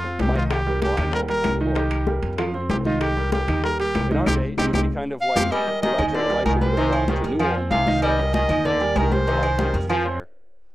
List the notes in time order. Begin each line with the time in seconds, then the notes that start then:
Already playing: F2 F4
0.04 C4 C5, high bongo, high conga
0.19 C2 G4, high bongo, low bongo, high conga, high timbale, low timbale
0.35 D#3 D#4 F4 D#5, high bongo, high conga
0.50 G4, high bongo, high timbale, claves
0.67 G3 G4 A#4, high bongo, high conga
0.82 G4, high bongo, high conga, high timbale, low timbale
0.97 D#2 D#3 D#4 D#5, high conga, low conga, high timbale, claves
1.13 G3 G4 A#4, high bongo, high conga
1.28 G3 G4 A#4, high bongo, high conga, high timbale
1.44 C2, high bongo, low bongo, high conga, high timbale, low timbale, claves
1.60 D#3 D#4 D#5, high bongo
1.75 D#3 D#4 G4 D#5, high bongo, high conga, high timbale
1.91 high bongo, high conga, high timbale, claves
2.07 G3 G4 A#4, high bongo, high conga, low timbale
2.22 F2, high conga, high timbale
2.38 F3 F4 F5, high bongo, high conga, high timbale, claves
2.54 C4 C5, high bongo, high conga
2.69 C2 G4, high bongo, low bongo, high conga, high timbale, low timbale
2.85 D#3 D#4 F4 D#5, high bongo, high conga
3.01 G4, high bongo, high timbale, claves
3.17 G3 G4 A#4, high bongo, high conga
3.32 G4, high bongo, high conga, high timbale, low timbale
3.48 D#2 D#3 D#4 D#5, high conga, low conga, high timbale, claves
3.64 G3 G4 A#4, high bongo, high conga
3.79 G3 G4 A#4, high bongo, high conga, high timbale
3.95 C2, high bongo, low bongo, high conga, high timbale, low timbale, claves
4.11 D#3 D#4 D#5, high bongo, high conga
4.26 C2 C4 D#4 G4, low bongo, high conga, high timbale, claves
4.57 C2 C4 D#4 G4, low bongo, high conga, high timbale, claves
4.73 C2 C4 D#4 G4, low bongo, high conga, high timbale, claves
5.21 F5
5.36 F2 C4 F4 G4, low bongo, high conga, high timbale, claves
5.51 G3 D#5, cowbell, low agogo, claves
5.67 G3 G4 A#4, high conga
5.82 D#3 D#5, cowbell, high conga, low timbale, low agogo
5.98 D#2 D#3 D#4 D#5, cowbell, high conga, low conga, low agogo, claves
6.08 D#5
6.14 D3 D5, cowbell, high conga
6.30 G3 G4 A#4, high conga, low agogo
6.45 C2 D#3 A#4, cowbell, high conga, low timbale, low agogo, claves
6.61 G3 G4 A#4 C5, cowbell, high conga
6.77 C3 D#3 D#4 D#5, cowbell, high conga, low agogo
6.92 high conga, low agogo, claves
7.08 D#3 G3 G4 A#4, cowbell, high conga, low timbale
7.24 F2, cowbell, high conga, low agogo
7.39 F3 F4 F5, cowbell, high conga, low agogo, claves
7.55 C4 C5, high conga
7.71 C2 C3 F5, cowbell, high conga, low timbale, low agogo
7.87 D#3 D#4 D#5, cowbell, high conga
8.02 G3 D#5, cowbell, low agogo, claves
8.18 G3 G4 A#4, high conga
8.33 D#3 D#5, cowbell, high conga, low timbale, low agogo
8.49 D#2 D#3 D#4 D#5, cowbell, high conga, low conga, low agogo, claves
8.65 D3 D5, cowbell, high conga, low conga
8.80 G3 G4 A#4, high conga, low agogo
8.95 C2 D#3 A#4, cowbell, high conga, low timbale, low agogo, claves
9.12 G3 G4 A#4 C5, cowbell, high conga
9.27 C3 D#3 D#4 D#5, cowbell, high conga, low agogo
9.43 high conga, low agogo, claves
9.58 D#3 G3 G4 A#4, cowbell, high conga, low timbale
9.73 F2, cowbell, high conga, low agogo
9.89 F3 F4 F5, cowbell, high conga, low agogo, claves
10.05 C4 C5, high conga